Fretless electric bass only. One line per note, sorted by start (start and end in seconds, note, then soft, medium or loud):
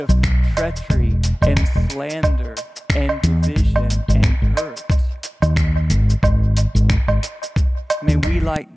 0.09 0.56 B1 medium
0.56 0.80 E1 loud
0.90 1.32 E1 medium
1.42 1.62 E1 loud
1.75 1.85 E1 medium
3.24 3.47 E2 loud
3.56 3.98 G#1 medium
4.08 4.29 G#1 loud
4.42 4.51 G#1 medium
5.42 5.91 D#2 medium
5.90 6.13 G#1 loud
6.23 6.65 G#1 loud
6.75 6.95 G#1 loud
7.08 7.18 G#1 medium
8.08 8.18 D#2 loud
8.23 8.46 F#1 medium